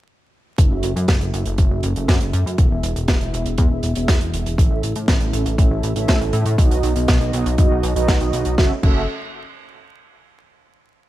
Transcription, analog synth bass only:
0.58 F#1
0.71 F#1
0.83 F#1
0.96 F#2
1.08 F#1
1.21 F#1
1.33 F#1
1.46 F#1
1.58 F#1
1.71 F#1
1.83 F#1
1.96 F#1
2.08 F#2
2.21 F#1
2.33 F#2
2.46 F#2
2.58 E1
2.71 E1
2.83 E1
2.96 E1
3.08 E1
3.21 E1
3.33 E1
3.46 E1
3.58 E2
3.71 E1
3.83 E1
3.96 E1
4.08 E1
4.21 E1
4.33 E1
4.46 E1
4.58 A1
4.71 A1
4.83 A1
4.96 A2
5.08 A1
5.21 A1
5.33 A1
5.46 A1
5.58 A1
5.71 A1
5.83 A1
5.96 A1
6.08 A2
6.21 A1
6.33 A2
6.46 A2
6.58 B1
6.71 B1
6.83 B1
6.96 B1
7.08 B1
7.21 B1
7.33 B1
7.46 B1
7.58 F#1
7.71 B1
7.83 B1
7.96 B1
8.08 B1
8.21 B1
8.33 B1
8.46 B1
8.58 F#1
8.83 F#1

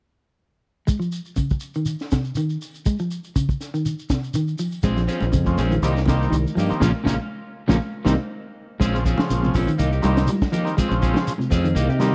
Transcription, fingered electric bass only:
4.84 A#1
5.22 A#1
5.33 F2
5.58 A#1
5.82 C2
6.32 C2
6.57 G2
6.71 muted fingered electric bass stroke
6.82 A#1
7.06 A#1
7.70 A#1
8.06 C2
8.81 A#1
9.19 muted fingered electric bass stroke
9.31 A#1
9.55 A#1
9.79 C2
10.04 C2
10.79 muted fingered electric bass stroke
10.91 A#1
11.52 F2
11.76 C2
11.89 C3

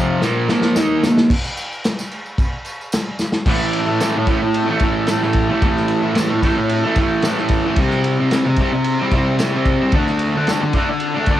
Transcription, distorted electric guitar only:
Already playing: F2 C3 F3
0.23 A#2 F3 A#3
0.49 A#2 F3 A#3
0.77 D#3 A#3 D#4
1.05 D#3 A#3
3.46 A2 E3 A3
3.87 E3 A3
4.01 A2 E3 A3
4.16 muted distorted electric guitar stroke
4.27 A2 E3 A3
4.42 muted distorted electric guitar stroke
4.67 E3 A3
4.81 A2 E3 A3
5.08 A2 E3 A3
5.23 E3 A3
5.50 E3 A3
5.62 A2 E3 A3
6.03 E3 A3
6.15 A2 E3 A3
6.30 muted distorted electric guitar stroke
6.43 A2 E3 A3
6.56 muted distorted electric guitar stroke
6.83 E3 A3
6.96 A2 E3 A3
7.24 A2 E3 A3
7.38 E3 A3
7.65 E3 A3
7.78 C3 G3 C4
8.20 G3 C4
8.32 C3 G3 C4
8.46 muted distorted electric guitar stroke
8.59 C3 G3 C4
8.73 muted distorted electric guitar stroke
8.99 G3 C4
9.12 C3 G3 C4
9.40 C3 G3 C4
9.55 G3 C4
9.81 G3 C4
9.93 D3 A3 D4
10.36 A3 D4
10.49 D3 A3 D4
10.62 muted distorted electric guitar stroke
10.75 D3 A3 D4
10.90 muted distorted electric guitar stroke
11.14 A3 D4
11.28 D3 A3 D4

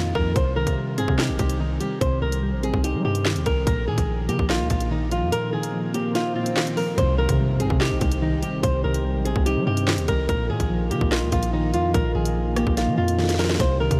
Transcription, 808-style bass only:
Already playing: F2
0.15 F2
0.36 C2
0.67 C3
0.98 G2
1.08 C3
1.29 A#1
1.39 C2
2.01 C2
2.22 C2
2.53 A#1
2.74 C2
2.94 G3
3.05 G2
3.36 D#2
3.46 C2
3.67 A#1
3.88 A#2
3.98 A#1
4.29 D3
4.39 A#1
4.60 D2
4.70 A#1
5.22 F2
6.98 C2
7.29 C3
7.60 G2
7.70 C3
7.91 A#1
8.01 C2
8.63 C2
8.84 C2
9.15 A#1
9.36 C2
9.56 G3
9.67 G2
9.98 D#2
10.08 C2
10.29 A#1
10.50 A#2
10.60 A#1
10.91 D3
11.01 A#1
11.22 D2
11.32 A#1
11.74 F2
11.94 A#1
12.15 A#1
12.67 A#1
12.87 F3
12.98 F2
13.60 C2
13.91 C3

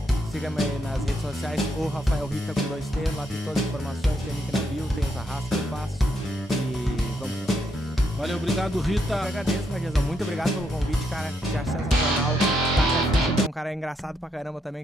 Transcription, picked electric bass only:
0.09 A1
0.33 E2
0.59 A1
0.83 A1
1.08 A1
1.33 E2
1.57 G1
1.81 C2
2.07 C#2
2.31 G#2
2.56 C#2
2.81 C#2
3.05 C#2
3.30 G#2
3.54 B1
3.79 E2
4.04 E1
4.29 B1
4.54 E1
4.78 E1
5.02 E1
5.26 B1
5.51 D#2
5.76 G1
6.01 C2
6.24 G2
6.50 C2
6.74 C2
6.99 C2
7.24 G2
7.48 A1
7.74 D#2
7.97 A1
8.23 E2
8.47 A1
8.72 A1
8.97 A1
9.21 E2
9.45 G1
9.70 C2
9.95 C#2
10.19 G#2
10.44 C#2
10.69 A#1
10.94 B1
11.18 F#2
11.42 A1
11.66 D#2
11.91 E1
12.16 E1
12.40 F1
12.77 E1
13.01 E1
13.14 F1
13.25 E1

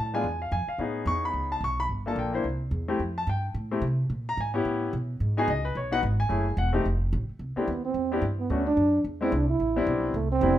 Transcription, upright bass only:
Already playing: A2
0.23 E2
0.52 F2
0.68 muted upright bass stroke
0.78 A2
1.06 E2
1.33 C#2
1.61 B1
1.89 G1
2.16 A#1
2.44 C2
2.71 E2
2.99 F2
3.27 G2
3.54 A2
3.81 C3
4.10 A#2
4.37 G#2
4.65 A2
4.93 B2
5.20 G#2
5.48 C#2
5.75 B1
6.03 G#1
6.30 F#1
6.57 E1
6.85 F1
7.13 A1
7.29 muted upright bass stroke
7.39 C2
7.57 muted upright bass stroke
7.68 D#2
7.94 E2
8.22 G2
8.50 D2
8.77 F#2
9.04 E2
9.32 C2
9.60 A1
9.87 B1
10.14 C2
10.41 F1

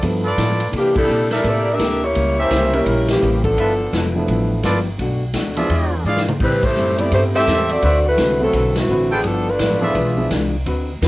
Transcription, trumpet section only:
0.24 F4 A4 B4 D5
1.32 A4 A#4 D5 E5
2.38 C#4 G4 A#4 E5
3.58 F4 A4 B4 E5
4.64 F4 A4 B4 D5
5.56 F4 G#4 D5 E5
6.05 F4 G#4 D5 F5
7.35 G4 A4 C5 E5
7.83 F#4 B4 C5 E5
9.11 F4 A4 B4 G5
9.81 F4 G#4 D5 E5

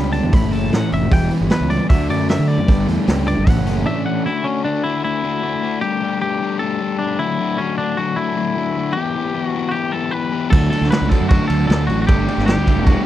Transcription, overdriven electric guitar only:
Already playing: G3 A3 G4
0.13 D4
0.33 A2
0.52 A3
0.72 C#4
0.91 E3
1.11 E3
1.31 E3
1.51 B3
1.70 G3
1.90 D3
2.09 A3
2.29 D4
2.48 D3
2.68 G3
2.87 A3
3.07 G4
3.26 D4
3.47 A2
3.66 C#4
3.86 E4
4.06 A3
4.26 D3 A3 D4 F#4
4.45 D3 A3 D4 F#4
4.64 D3 A3 D4 F#4
4.84 D3 A3 D4 F#4
5.04 D3 A3 D4 F#4
5.23 D3 A3 D4 F#4
5.43 D3 A3 D4 F#4
5.62 D3 A3 D4 F#4
5.82 G3 A3 D4 G4
6.02 G3 A3 D4 G4
6.22 G3 A3 D4 G4
6.41 G3 A3 D4 G4
6.61 G3 A3 D4 G4
6.81 G3 A3 D4 G4
7.00 G3 A3 D4 G4
7.19 D3 F#3 A3 D4 F#4
7.39 D3 F#3 A3 D4 F#4
7.58 D3 F#3 A3 D4 F#4
7.78 D3 F#3 A3 D4 F#4
7.97 D3 F#3 A3 D4 F#4
8.16 D3 F#3 A3 D4 F#4
8.36 D3 F#3 A3 D4 F#4
8.56 D3 F#3 A3 D4 F#4
8.76 D3 F#3 A3 D4 F#4
8.96 E3 B3 E4 G4
9.15 E3 B3 E4 G4
9.34 E3 B3 E4 G4
9.54 E3 B3 E4 G4
9.74 E3 B3 E4 G4
9.93 E3 B3 E4 G4
10.12 E3 B3 E4 G4
10.32 E3 B3 E4 G4
10.51 D3 F#3 A3 D4 F#4
10.71 D3 F#3 A3 D4 F#4
10.91 D3 F#3 A3 D4 F#4
11.11 D3 F#3 A3 D4 F#4
11.30 D3 F#3 A3 D4 F#4
11.49 D3 F#3 A3 D4 F#4
11.68 D3 F#3 A3 D4 F#4
11.88 D3 F#3 A3 D4 F#4
12.07 G3 A3 D4 G4
12.27 G3 A3 D4 G4
12.46 G3 A3 D4 G4
12.66 G3 A3 D4 G4
12.85 G3 A3 D4 G4

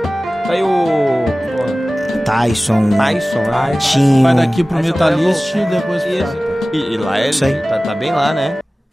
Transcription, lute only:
0.04 G4
0.23 F4
0.44 F4
0.65 G4
0.87 E4
1.07 E4
1.27 D4
1.41 D4
1.48 C4
1.89 D4
2.71 F4
2.92 E4
3.11 D4
3.32 E4
3.52 F4
3.75 G4
4.94 C4
5.15 D4
5.56 E4
5.78 D4
6.20 A#3
6.98 D4
7.03 C4
7.44 D4
7.64 E4
8.05 F4
8.25 E4

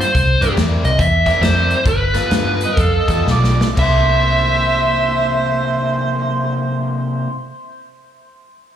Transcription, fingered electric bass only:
0.15 C2
0.41 G2
0.56 E2
0.84 C2
0.99 E2
1.41 F2
1.86 G1
2.31 G2
2.78 F2
3.09 E2
3.26 B1
3.77 C2

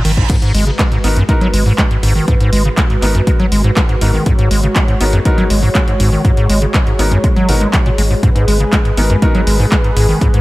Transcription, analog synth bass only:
0.05 G#1
0.54 G#1
1.04 G#1
1.54 G#1
2.03 G#1
2.53 G#1
3.02 G#1
3.52 G#1
4.02 G#1
4.51 G#1
5.01 G#1
5.50 G#1
6.00 G#1
6.50 G#1
6.99 G#1
7.49 G#1
7.98 G#1
8.48 G#1
8.97 G#1
9.47 G#1
9.97 G#1

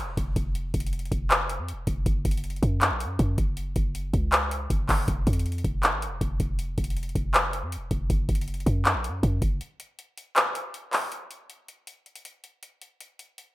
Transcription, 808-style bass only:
0.03 F1
0.17 F1
0.36 F1
0.74 F1
1.12 F1
1.59 F2
1.73 F1
1.87 F1
2.06 F#1
2.25 F#1
2.63 F#2
2.91 A#1
3.05 F#2
3.19 F#2
3.38 F#1
3.76 F#1
4.13 C#2
4.70 F#1
4.89 F#1
5.08 F1
5.27 F2
5.64 F1
5.93 G#1
6.07 F1
6.21 F1
6.40 F1
6.78 F1
7.15 F1
7.63 F2
7.77 F1
7.91 F1
8.10 F#1
8.29 F#1
8.66 F#2
8.95 A#1
9.09 F#2
9.23 F#2
9.42 F#1

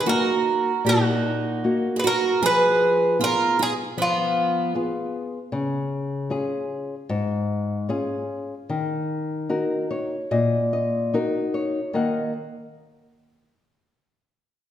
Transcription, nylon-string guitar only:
0.06 A#3 D#4 F#4
0.85 A#2
1.64 A#3 D#4 F#4
2.42 F3
3.19 B3 F4 G#4
3.98 F3
4.75 B3 F4 G#4
5.52 C#3
6.30 C#4 F4 G#4
7.09 G#2
7.89 C#4 F4 G#4
8.70 D#3
9.49 D#4 F#4 A#4
9.91 C#5
10.31 A#2 D#5
10.73 D#5
11.14 D#4 F#4 A#4
11.54 C#5
11.93 D#3 A#3 A#4 D#5 F#5

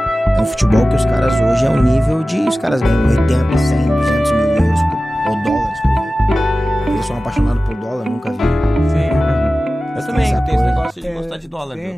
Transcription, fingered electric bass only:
0.06 muted fingered electric bass stroke
0.26 G1
0.61 A#1
0.75 A1
1.80 A1
2.84 A1
3.04 C#2
3.19 D#2
3.54 D2
4.59 E2
5.64 muted fingered electric bass stroke
5.84 C2
6.19 G#1
6.33 G1
7.38 G1
8.43 E1
8.63 G#1
8.78 D#2
9.13 D2
10.17 C2
10.52 B1

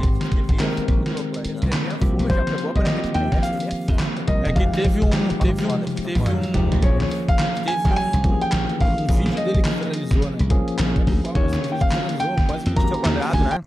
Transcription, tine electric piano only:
Already playing: D#3 G#3 C4 G4
0.59 D#3 G#3 C4 A#4
2.01 F3 A#3 C4 G4
2.86 D#3 A#3 C4 G4
2.92 F3
4.27 F3 A#3 C4 A#4
4.56 F3 G#3 D#4 G4
5.12 F3 G#3 D#4 G4
6.26 F5
6.54 F3 G#3 D#4 G4
6.82 F3 A#3 C#4 G#4
8.24 F3 A#3 C#4 G4
8.31 G#4
9.08 F3 A#3 C#4 G#4
10.50 F3 A#3 C#4 G#4
11.35 D#3 A#3 C#4 G4
12.76 D#3 A#3 C#4 F#4
12.84 G4

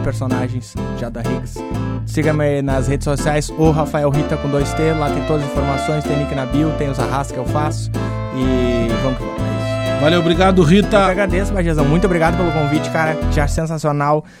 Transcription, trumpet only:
4.10 A3
4.60 D4
5.08 C4
5.40 B3
5.56 D4
6.06 C4
6.37 A3
7.95 A3
8.41 C4
8.89 A3
9.20 A3
9.37 C4
11.78 B3
12.25 D4
12.73 B3
13.06 B3

